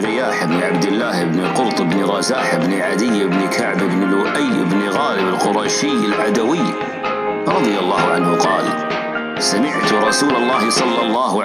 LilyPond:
<<
  \new Staff \with { instrumentName = "Pedal steel guitar" } { \time 4/4 \key f \dorian \tempo 4 = 129 r1 | r1 | r1 | r1 |
r4 f''8 ees''8 ees''4. f''8~ | f''8. d''8. c''8 c''8 d''8 c''8. r16 | }
  \new Staff \with { instrumentName = "Accordion" } { \time 4/4 \key f \dorian r1 | r1 | r1 | r1 |
<c' f' aes'>2 <bes ees' g'>2 | <c' f' aes'>1 | }
  \new Staff \with { instrumentName = "Clean electric guitar" } { \time 4/4 \key f \dorian f,8 aes'8 c'8 aes8 ees8 bes8 g'8 ees'8 | f,8 f'8 c'8 aes8 f'8 aes8 f'8 c'8 | bes,8 f'8 d'8 bes8 f'8 bes8 f'8 aes,8 | aes,8 aes'8 ees'8 c'8 aes'8 c'8 aes'8 ees'8 |
f4 c'8 aes'8 ees8 g'8 ees'8 bes8 | f4 c'8 aes'8 f'8 aes'8 f'8 c'8 | }
  \new Staff \with { instrumentName = "Steel-string acoustic guitar" } { \time 4/4 \key f \dorian <f, c f aes c' aes'>8 <f aes c' aes'>8 <f, c f aes c' aes'>8 <f aes c' aes'>8 <ees bes ees' g'>8 <bes ees' g'>8 <ees bes ees' g'>8 <bes ees' g'>8 | <f, c f aes c' f'>8 <f aes c' f'>8 <f, c f aes c' f'>8 <f aes c' f'>8 <f aes c' f'>8 <f aes c' f'>8 <f, c f aes c' f'>8 <f aes c' f'>8 | <bes, f bes d' f'>8 <bes d' f'>8 <bes, f bes d' f'>8 <bes d' f'>8 <f bes d' f'>8 <bes d' f'>8 <bes, f bes d' f'>8 <aes c' ees' aes'>8 | <aes, ees aes c' ees' aes'>8 <aes c' ees' aes'>8 <aes, ees aes c' ees' aes'>8 <aes c' ees' aes'>8 <aes c' ees' aes'>8 <aes c' ees' aes'>8 <aes, ees aes c' ees' aes'>8 <aes c' ees' aes'>8 |
<f, c f aes c' aes'>8 <f aes c' aes'>8 <f, c f aes c' aes'>8 <f aes c' aes'>8 <ees bes ees' g'>8 <bes ees' g'>8 <ees bes ees' g'>8 <bes ees' g'>8 | <f, c f aes c' f'>8 <f aes c' f'>8 <f, c f aes c' f'>8 <f aes c' f'>8 <f aes c' f'>8 <f aes c' f'>8 <f, c f aes c' f'>8 <f aes c' f'>8 | }
  \new Staff \with { instrumentName = "Fingered electric bass" } { \clef bass \time 4/4 \key f \dorian f,,4. d,16 r16 ees,8 ees,4. | f,4. f,8 r8 f,4. | bes,,4. bes,,8 r8 bes,,4 aes,,8~ | aes,,4. aes,,8 r8 aes,,4. |
f,,2 ees,8 ees,4. | f,2 f,8 f,4. | }
  \new DrumStaff \with { instrumentName = "Drums" } \drummode { \time 4/4 <hho bd>4 <hho ss>8 bd8 hho8 bd8 <hho ss>4 | <hho bd>4 <hho ss>8 bd8 hho8 bd8 <hho ss>4 | <hho bd>4 <hho ss>8 bd8 hho8 bd8 <hho ss>4 | <hho bd>4 <hho ss>8 bd8 hho8 bd8 <hho ss>4 |
<cymc bd>4 <hho sn>4 <hho bd>8 bd8 <hho sn>4 | <hho bd>4 sn4 <hho bd>8 bd8 sn4 | }
>>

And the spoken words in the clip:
رياح بن عبد الله بن قرط بن رزاح بن عدي بن كعب بن لؤي بن غالب القرشي العدوي رضي الله عنه قال سمعت رسول الله صلى الله